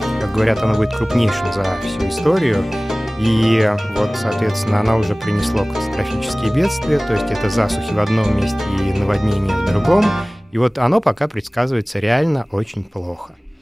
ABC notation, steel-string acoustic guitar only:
X:1
M:4/4
L:1/8
Q:1/4=168
K:Gm
V:1 name="Steel-string acoustic guitar"
[C,E,B,CG] [B,CG] [C,E,B,CG] [B,CG] z2 [C,E,B,CG] [B,CG] | [D,F,B,DG] [B,DG] [D,F,B,DG] [B,DG] z2 [D,F,B,DG] [B,DG] | [C,E,B,CG] [B,CG] [C,E,B,CG] [B,CG] z2 [C,E,B,CG] [B,CG] | [D,F,B,DG] [B,DG] [D,F,B,DG] [B,DG] z2 [D,F,B,DG] [B,DG] |
[C,E,B,CG] [B,CG] [C,E,B,CG] [B,CG] z2 [C,E,B,CG] [B,CG] | [D,F,B,DG] [B,DG] [D,F,B,DG] [B,DG] z2 [D,F,B,DG] [B,DG] | [C,E,B,CG] [B,CG] [C,E,B,CG] [B,CG] z2 [C,E,B,CG] [B,CG] | [G,,D,F,B,DG] z6 z |]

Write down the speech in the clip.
Как говорят, оно будет крупнейшим за всю историю. И вот, соответственно, оно уже принесло катастрофические бедствия, то есть это засухи в одном месте и наводнения в другом. И вот оно пока предсказывается реально очень плохо.